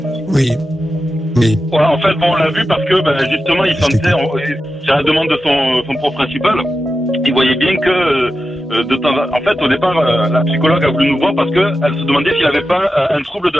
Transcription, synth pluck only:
\new Staff \with { instrumentName = "Synth pluck" } { \time 4/4 \key e \lydian \tempo 4 = 132 dis''4 dis''2. | e''4 dis''4 cis''8 dis''8 e''8 cis''8 | dis''4 b'2 ais'8 b'8 | e''4 dis''4 cis''8 dis''8 e''8 cis''8 |
dis''4 dis''2. | e''4 dis''4 cis''8 dis''8 e''8 cis''8 | dis''4 b'2 ais'8 b'8 | }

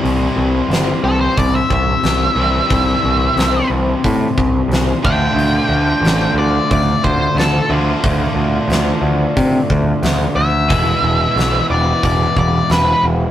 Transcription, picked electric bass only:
\new Staff \with { instrumentName = "Picked electric bass" } { \clef bass \time 4/4 \key d \dorian \tempo 4 = 90 c,8 c,8 g,,8 c,8 c,8 c,8 c,8 c,8 | c,8 c,8 c,8 c,8 a,8 c,8 c,8 d,8 | d,8 d,8 a,,8 d,8 d,8 d,8 d,8 d,8 | d,8 d,8 d,8 d,8 c8 d,8 d,8 d,8 |
e,,8 e,,8 b,,8 e,,8 e,,8 e,,8 e,,8 e,,8 | }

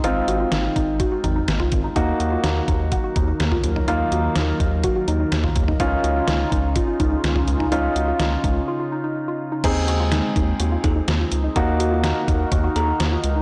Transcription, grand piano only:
\new Staff \with { instrumentName = "Grand piano" } { \time 4/4 \key ees \dorian \tempo 4 = 125 <c' ees' f'>1 | <bes ees' ges'>1 | <bes ees' f'>1 | <des' ees' f'>1 |
<des' ees' f'>1 | <c' ees' aes'>1 | <bes ees' ges'>1 | }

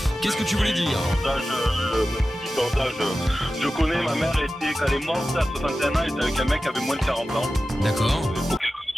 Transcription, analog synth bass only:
\new Staff \with { instrumentName = "Analog synth bass" } { \clef bass \time 4/4 \key f \major \tempo 4 = 112 bes,,16 r8 bes,16 bes,16 r16 f,8. f,,16 r16 f,16 f,8 bes,,8 | bes,,16 r8 bes,16 bes,16 r16 f,8. f,,16 r8. bes,8 bes,,16 | f,,16 r8 f,16 f,16 r16 c,8. d,,16 r16 d,16 d,8 f,,8 | f,,16 r8 f,16 f,16 r16 c,8. d,,16 r16 d,16 d,8 f,,8 | }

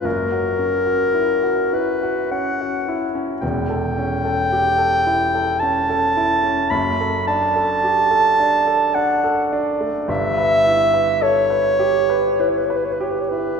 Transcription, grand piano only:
\new Staff \with { instrumentName = "Grand piano" } { \time 3/4 \key fis \phrygian \tempo 4 = 54 <fis,, fis,>16 fis'16 cis'16 fis'16 e'16 fis'16 e'16 fis'16 cis'16 fis'16 e'16 cis'16 | \key d \major <e,, e,>16 a'16 cis'16 a'16 g'16 a'16 e'16 a'16 cis'16 a'16 e'16 cis'16 | <fis,, fis,>16 a'16 d'16 a'16 g'16 a'16 d'16 a'16 d'16 a'16 d'16 a16 | <g,, g,>16 b'16 e'16 b'16 a'16 b'16 g'16 b'16 e'16 b'16 g'16 e'16 | }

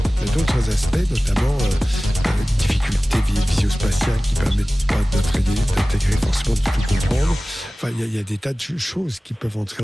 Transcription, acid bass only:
\new Staff \with { instrumentName = "Acid bass" } { \clef bass \time 4/4 \key fis \minor \tempo 4 = 136 fis,16 fis16 gis,16 fis,16 a,16 fis,16 r16 e,16 cis16 r4 r16 fis16 e,16 | fis,16 fis16 gis,16 fis,16 a,16 fis,16 r16 e,16 cis16 r4 r16 fis16 e,16 | fis,16 fis16 gis,16 fis,16 a,16 fis,16 r16 e,16 cis16 r4 r16 fis16 e,16 | fis,16 fis16 gis,16 fis,16 a,16 fis,16 r16 e,16 cis16 r4 fis16 fis,16 fis,16 |
fis,8 r2. r8 | }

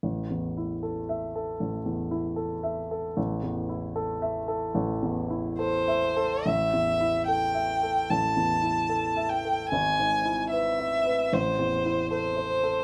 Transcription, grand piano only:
\new Staff \with { instrumentName = "Grand piano" } { \time 4/4 \key a \minor \tempo 4 = 75 \tuplet 3/2 { a,,8 e,8 e'8 a'8 e''8 a'8 a,,8 e,8 e'8 a'8 e''8 a'8 } | \tuplet 3/2 { a,,8 e,8 e'8 a'8 e''8 a'8 a,,8 e,8 e'8 a'8 e''8 a'8 } | \tuplet 3/2 { a,,8 e,8 e'8 a'8 e''8 a'8 a,,8 e,8 e'8 a'8 e''8 a'8 } | \tuplet 3/2 { gis,,8 gis,8 e'8 b'8 e''8 b'8 a,,8 e,8 e'8 a'8 c''8 a'8 } | }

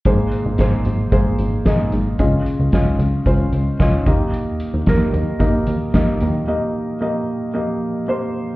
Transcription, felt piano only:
<<
  \new Staff \with { instrumentName = "Felt piano" } { \time 4/4 \key ees \mixolydian \tempo 4 = 112 <bes aes' c''>4 <bes aes' c''>4 <bes aes' c''>4 <bes aes' ees''>4 | <des' f' ees''>4 <des' f' ees''>4 <des' f' c''>4 <des' f' ees''>8 <bes g' ees''>8~ | <bes g' ees''>4 <bes g' bes'>4 <bes g' ees''>4 <bes g' ees''>4 | <bes g' ees''>4 <bes g' ees''>4 <bes g' ees''>4 <bes g' c''>4 | }
  \new Staff \with { instrumentName = "Felt piano" } { \clef bass \time 4/4 \key ees \mixolydian aes,4. r2 r8 | des4. r2 ees8~ | ees4 r2 r8 ees8~ | ees4 r2. | }
>>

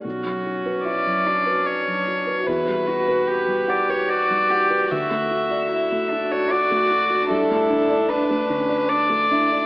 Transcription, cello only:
\new Staff \with { instrumentName = "Cello" } { \time 3/4 \key b \minor \tempo 4 = 74 fis'4 e'8 d'4. | e'8 fis'8 g'4 fis'8 g'8 | fis'4 e'8 d'8 fis'4 | e'4 d'8 cis'8 d'8 e'8 | }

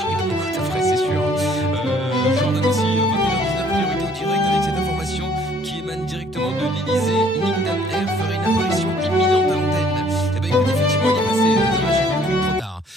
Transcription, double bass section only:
\new Staff \with { instrumentName = "Double bass section" } { \clef bass \time 4/4 \key d \mixolydian \tempo 4 = 115 fis,8 fis,8 fis,8 fis,8 fis,8 fis,8 fis,8 fis,8 | g,2 c,2 | d,2.~ d,8 r8 | g,4 g,4 g,4 g,4 |
fis,4 fis,4 fis,4 fis,4 | g,2 c,4 d,4 | }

